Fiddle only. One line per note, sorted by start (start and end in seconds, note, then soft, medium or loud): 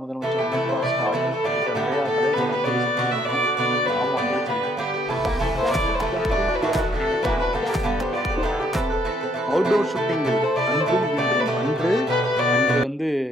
0.22 0.40 A4 medium
0.39 0.53 G4 medium
0.52 0.70 A4 medium
0.69 0.84 C5 medium
0.83 1.08 D5 medium
1.06 1.16 C5 medium
1.14 1.31 A4 medium
1.31 1.47 A4 medium
1.45 1.69 D5 medium
1.67 1.76 B4 medium
1.75 1.90 A4 medium
1.91 2.03 A4 medium
2.04 2.35 A4 loud
2.34 2.49 B4 medium
2.50 2.65 B4 medium
2.64 3.13 D5 loud
3.12 3.27 E5 medium
3.25 3.56 D5 loud
3.56 3.88 D5 loud
3.86 4.19 B4 loud
4.17 4.48 D5 medium
4.48 4.77 B4 medium
4.79 5.10 G4 medium
5.09 5.27 A4 medium
5.25 5.40 G4 medium
5.40 5.48 A4 medium
5.57 5.73 C5 medium
5.71 5.96 D5 medium
5.95 6.02 C5 medium
6.00 6.17 A4 medium
6.17 6.33 A4 medium
6.31 6.57 D5 medium
6.56 6.63 B4 medium
6.61 6.74 A4 medium
6.74 6.80 B4 medium
6.78 6.91 A4 medium
6.92 7.24 A4 loud
7.23 7.38 B4 medium
7.39 7.55 B4 medium
7.54 7.71 A4 medium
7.70 7.86 G4 medium
7.84 8.02 A4 medium
8.01 8.15 C5 medium
8.13 8.37 D5 medium
8.37 8.44 C5 medium
8.43 8.61 A4 medium
8.60 8.75 G4 medium
8.74 9.65 A4 medium
9.95 10.14 A4 medium
10.13 10.27 G4 medium
10.26 10.45 A4 medium
10.43 10.58 C5 medium
10.56 10.82 D5 loud
10.80 10.87 C5 medium
10.88 11.03 A4 medium
11.04 11.20 A4 medium
11.18 11.42 D5 loud
11.41 11.49 B4 medium
11.48 11.63 A4 medium
11.64 11.76 A4 medium
11.78 12.06 A4 medium
12.09 12.24 B4 loud
12.25 12.41 B4 loud
12.39 12.84 D5 loud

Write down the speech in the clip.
முதலமைச்சர் மு க ஸ்டாலின் உள்ளிட்ட நிறையா தலைவர்கள் வந்து அஞ்சலி செலுத்தியிருந்தாங்க. நாமும் அஞ்சலி செலுத்திப்போம். அவுட்டோர் ஷூட்டிங்கில் அன்றும் இன்றும் அன்று அன்று வந்து